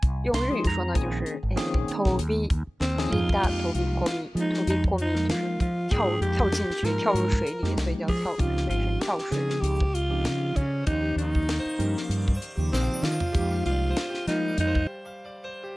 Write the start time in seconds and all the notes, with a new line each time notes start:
Already playing: G#5
0.02 C2, kick, closed hi-hat
0.33 C2 C6, snare, closed hi-hat
0.50 F3 G#3 C4 D#4 G#4
0.64 F2 A#5, kick, closed hi-hat
0.94 A#1 D#3 A#3 C4 C#4 G#4 G#5, kick, closed hi-hat
1.26 closed hi-hat
1.43 G#1
1.56 D#3 A#3 C4 C#4 G#4, snare, closed hi-hat
1.74 A#1, kick
1.88 muted fretless electric bass stroke, closed hi-hat
2.05 A#1, kick, snare
2.19 D#2, closed hi-hat
2.50 D#2, kick, closed hi-hat
2.67 muted fretless electric bass stroke
2.80 D#2 C4, snare
2.98 F3 A#3 C#4 D#4 G#4, snare
3.12 F2 F4, mid tom
3.29 kick
3.42 F2 F3 G#3 A#3 D#4 G4, kick, crash
3.74 C2 F4, closed hi-hat
4.06 F4, snare, closed hi-hat
4.35 F3 G#3 A#3 D#4 G#4, closed hi-hat
4.40 D#4
4.54 snare
4.67 F2 D#4, closed hi-hat
4.84 kick
4.98 D#4, closed hi-hat
5.14 F3 G#3 A#3 D#4 A#4, snare
5.29 F3 F4, snare, closed hi-hat
5.60 F3 F4, kick, closed hi-hat
5.90 G#2 F3 G#3 A#3 D#4 G#4 G5, kick, closed hi-hat
6.21 F2 G4, closed hi-hat
6.39 kick
6.52 snare, closed hi-hat
6.69 muted fretless electric bass stroke, snare
6.82 G#2 F3 G#3 A#3 D#4 F4 A#4, snare, closed hi-hat
7.14 G#2, closed hi-hat
7.32 kick
7.47 closed hi-hat
7.62 F2 F3 G#3 A#3 D#4 G4, snare
7.77 C2, snare, closed hi-hat
8.08 F3 G#4, kick, open hi-hat
8.24 muted fretless electric bass stroke
8.38 C#2 F3 C4 C#4 D#4 F4 G4, kick, closed hi-hat
8.57 snare
8.69 G#1 F4, closed hi-hat
9.01 G4, snare, closed hi-hat
9.18 snare
9.31 C#3 F3 C4 C#4 D#4 G#4, snare, closed hi-hat
9.50 snare
9.60 C#2 G4, closed hi-hat
9.80 kick
9.94 F4, closed hi-hat
10.09 F3 C4 C#4 D#4 G4
10.24 C#3, snare, closed hi-hat
10.56 C#3 C#4, kick, closed hi-hat
10.86 D#2 F3 A#3 C#4 D#4 G4, kick, closed hi-hat
11.16 D#2 D#4, closed hi-hat
11.35 kick
11.49 snare, closed hi-hat
11.65 muted fretless electric bass stroke
11.78 G2 F3 A#3 C#4 D#4 A#4, closed hi-hat
11.97 snare
12.09 G2, closed hi-hat
12.28 kick
12.42 closed hi-hat
12.57 D#2 C#3 F3 A#3 D#4 G4
12.72 A#1 C4, snare
13.02 D#3 F4, snare
13.20 muted fretless electric bass stroke, floor tom
13.33 F2 F3 G#3 A#3 D#4 G4, kick, closed hi-hat
13.65 C2 F4, closed hi-hat
13.97 snare, closed hi-hat
14.14 snare
14.27 F3 G#3 A#3 D#4 A#4, snare, closed hi-hat
14.57 F2 D#4, closed hi-hat
14.75 kick